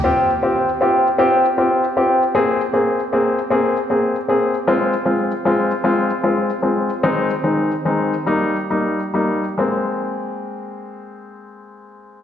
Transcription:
\new Staff \with { instrumentName = "Grand piano" } { \time 6/8 \key aes \major \tempo 4. = 51 <c' f' g'>8 <c' f' g'>8 <c' f' g'>8 <c' f' g'>8 <c' f' g'>8 <c' f' g'>8 | <bes c' aes'>8 <bes c' aes'>8 <bes c' aes'>8 <bes c' aes'>8 <bes c' aes'>8 <bes c' aes'>8 | <aes c' f'>8 <aes c' f'>8 <aes c' f'>8 <aes c' f'>8 <aes c' f'>8 <aes c' f'>8 | <ees aes c' ees'>8 <ees aes c' ees'>8 <ees aes c' ees'>8 <g bes ees'>8 <g bes ees'>8 <g bes ees'>8 |
<aes bes c'>2. | }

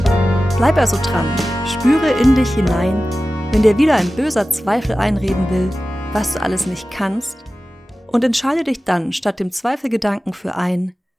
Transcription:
<<
  \new Staff \with { instrumentName = "Grand piano" } { \time 6/8 \key fis \major \tempo 4. = 46 <fis gis ais' eis''>2. | <ais dis' fis' b' cis''>2. | <b dis' eis' cis''>2. | <a ais fis' cis'' eis''>2. | }
  \new Staff \with { instrumentName = "Grand piano" } { \clef bass \time 6/8 \key fis \major r2. | dis4. r4. | cis4. r4. | r2. | }
  \new Staff \with { instrumentName = "Horn section" } { \time 6/8 \key fis \major << { <eis eis'>8 <fis fis'>8 <ais ais'>4 <gis gis'>4 | <fis fis'>2 r4 | <eis eis'>8 <gis gis'>4 <ais ais'>4 <gis gis'>8 | <fis fis'>2~ <fis fis'>8 r8 | } \\ { <gis ais>4 <cis' eis'>4 <cis' eis'>4 | <ais cis'>2 r4 | <gis b>8 <b eis'>4 <dis' eis'>4. | <ais cis'>2~ <ais cis'>8 r8 | } >> }
  \new Staff \with { instrumentName = "Tonewheel organ" } { \time 6/8 \key fis \major <fis ais gis' eis''>2. | <dis ais cis' eis' fis'>2. | <dis b cis' dis' eis'>2. | <fis gis ais cis' fis'>2. | }
  \new Staff \with { instrumentName = "Fingered electric bass" } { \clef bass \time 6/8 \key fis \major fis,,2~ fis,,8 cis,8 | dis,2~ dis,8 b,,8 | cis,2~ cis,8 eis,,8 | fis,,2~ fis,,8 eis,,8 | }
  \new DrumStaff \with { instrumentName = "Drums" } \drummode { \time 6/8 <hh bd>8 hh8 hh8 <hh sn>8 hh8 <hh bd>8 | <hh bd>8 hh8 <hh bd sn>8 <hh sn>8 hh8 <hh bd>8 | <hh bd>8 hh8 hh8 <hh sn>8 hh8 <hh bd>8 | <bd sn>16 sn8 sn16 sn8 toml16 sn8 tomfh16 tomfh16 tomfh16 | }
>>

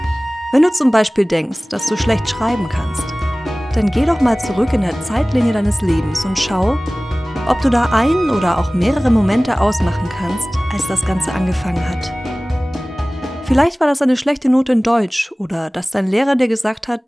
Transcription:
<<
  \new Staff \with { instrumentName = "Flute" } { \time 4/4 \key dis \phrygian \tempo 4 = 123 ais''2. r8 ais''8~ | ais''8 b''4 cis'''8 cis'''8. ais''16 gis''8 fis''8~ | fis''2~ fis''8 r4 ais''8~ | ais''8 b''4 cis'''8 cis'''8. b''16 ais''8 dis'''8~ |
dis'''2~ dis'''8 r4 ais''8~ | ais''8 b''4 cis'''8 cis'''8. ais''16 gis''8 fis''8~ | fis''2~ fis''8 r4 ais''8 | }
  \new Staff \with { instrumentName = "Clean electric guitar" } { \time 4/4 \key dis \phrygian r1 | r4 <dis' fis' b' dis''>8 r4. <cis' fis' ais' dis''>8 r8 | r4 <b fis' ais' dis''>8 r4. <dis' gis' b' dis''>8 r8 | r4 <dis' fis' b' dis''>8 r4. <cis' fis' ais' dis''>8 r8 |
r4 <dis' fis' ais' dis''>8 r4. <dis' gis' b' dis''>8 r8 | r4 <b fis' gis' dis''>8 r4. <cis' fis' ais' dis''>8 r8 | r4 <b fis' ais' dis''>8 r4. <b e' gis' dis''>8 r8 | }
  \new Staff \with { instrumentName = "Upright piano" } { \time 4/4 \key dis \phrygian r1 | <fis' gis' b'>8 <fis' gis' b'>8 <fis' gis' b'>8 <fis' cis'' dis''>4 <fis' cis'' dis''>8 <fis' cis'' dis''>8 <fis' cis'' dis''>8 | <ais' b' dis''>8 <ais' b' dis''>8 <ais' b' dis''>8 <ais' b' dis''>8 <e' gis' dis''>8 <e' gis' dis''>8 <e' gis' dis''>8 <e' gis' dis''>8 | <fis' gis' b'>8 <fis' gis' b'>8 <fis' gis' b'>8 <fis' cis'' dis''>4 <fis' cis'' dis''>8 <fis' cis'' dis''>8 <fis' cis'' dis''>8 |
<ais' b' dis''>8 <ais' b' dis''>8 <ais' b' dis''>8 <ais' b' dis''>8 <e' gis' dis''>8 <e' gis' dis''>8 <e' gis' dis''>8 <e' gis' dis''>8 | <fis' gis' b'>8 <fis' gis' b'>8 <fis' gis' b'>8 <dis' e' fis' cis''>4 <dis' fis' cis''>8 <dis' fis' cis''>8 <dis' fis' cis''>8 | <b dis' ais'>8 <b dis' ais'>8 <b dis' ais'>8 <b dis' b'>8 <dis' e' gis'>8 <dis' e' gis'>8 <dis' e' gis'>8 <dis' e' gis'>8 | }
  \new Staff \with { instrumentName = "Upright piano" } { \clef bass \time 4/4 \key dis \phrygian r1 | gis,4. dis4. r4 | dis4. r8 e4. r8 | gis,4. dis4. r4 |
dis4. r8 e4. r8 | gis,4. dis4. r4 | dis4. r8 e4. r8 | }
  \new Staff \with { instrumentName = "Horn section" } { \time 4/4 \key dis \phrygian r1 | <dis b gis'>4 r8 <fis dis' ais'>2 r8 | <fis dis' b'>4. r8 <e dis' ais'>4. r8 | <dis b gis'>4 r8 <fis dis' ais'>2 r8 |
<fis dis' b'>4. r8 <b gis' dis''>4. r8 | <b gis' dis''>4 r8 <ais fis' cis''>2 r8 | <fis dis' ais'>4. r8 <b gis' dis''>4. r8 | }
  \new Staff \with { instrumentName = "Fingered electric bass" } { \clef bass \time 4/4 \key dis \phrygian r1 | gis,,8 fis,,4 dis,8 ais,,8 dis8 cis,8 d,8 | dis,8 fis,,8 fis,,8 dis8 e,16 r16 gis,8. r16 gis,,16 g,,16 | gis,,8 fis,,4 dis,8 ais,,8 dis8 cis,8 d,8 |
dis,8 fis,,8 fis,,8 dis8 e,16 gis,16 gis,,16 gis,,16 b,,16 r16 cis,16 dis,16 | gis,,8 fis,,4 dis,8 ais,,8 dis8 cis,8 d,8 | dis,8 fis,,4 dis,8 e,16 r16 e,8. r16 fis,16 g,,16 | }
  \new DrumStaff \with { instrumentName = "Drums" } \drummode { \time 4/4 <cymc bd>4 r4 r4 sn8 sn16 sn16 | <hh bd sn>8 hh8 <hh sn>8 <hh bd>8 <hh sn>8 <hh bd>8 <hh sn>8 <hh bd>8 | <hh bd sn>8 hh8 <hh sn>8 <hh bd>8 <hh sn>8 <hh bd>16 sn16 <hh sn>8 <hh bd>8 | <hh bd sn>8 hh8 <hh sn>8 <hh bd>8 <hh sn>8 <hh bd>16 sn16 <hh sn>8 <hh bd>8 |
<hh bd sn>8 hh8 <hh sn>8 <hh bd>8 <hh bd sn>8 <hh bd>8 <hh sn>8 <hh bd>8 | <hh bd sn>8 hh8 <hh sn>8 <hh bd>8 <hh sn>8 <hh bd>8 <hh sn>8 <hh bd>8 | <hh bd sn>8 hh8 <hh sn>8 <hh bd>8 <hh sn>8 <hh bd>16 sn16 <hh sn>8 <hh bd>8 | }
>>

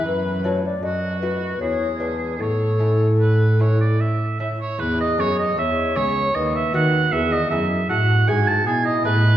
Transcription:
<<
  \new Staff \with { instrumentName = "Oboe" } { \time 3/4 \key a \major \tempo 4 = 77 b'8 r8 fis'4 gis'4 | cis''4 b'8 cis''16 d''16 e''8 e''16 cis''16 | \key e \major b'16 dis''16 cis''16 dis''16 e''8 cis''8 dis''16 e''16 fis''8 | e''16 dis''16 e''8 fis''8 gis''16 a''16 gis''16 dis''16 b'8 | }
  \new Staff \with { instrumentName = "Flute" } { \time 3/4 \key a \major b'8 cis''16 d''16 dis''8 b'8 cis''8 b'8 | a'2 r4 | \key e \major gis'4 cis''4 b'4 | gis'4 fis'4 e'4 | }
  \new Staff \with { instrumentName = "Lute" } { \time 3/4 \key a \major r8 <a d' fis'>8 r8 <a b fis'>8 r8 <gis b d'>8 | r8 <a cis' e'>4 <a cis' e'>4 <a cis' e'>8 | \key e \major r8 <b gis'>4 <b gis'>8 r8 <b fis'>8 | r8 <b e' gis'>4 <b e' gis'>4 <b e' gis'>8 | }
  \new Staff \with { instrumentName = "Lute" } { \clef bass \time 3/4 \key a \major r4 fis,4 e,4 | a,2~ a,8. r16 | \key e \major e,8 fis,8 e,8 r8 dis,8 dis8 | e,8 fis,8 a,8 gis,8 b,8 a,8 | }
  \new Staff \with { instrumentName = "Cello" } { \clef bass \time 3/4 \key a \major fis,4 fis,4 e,4 | a,2~ a,8. r16 | \key e \major e,8 fis,8 e,8 cis,8 dis,8 dis8 | e,8 fis,8 a,8 gis,8 b,8 a,8 | }
>>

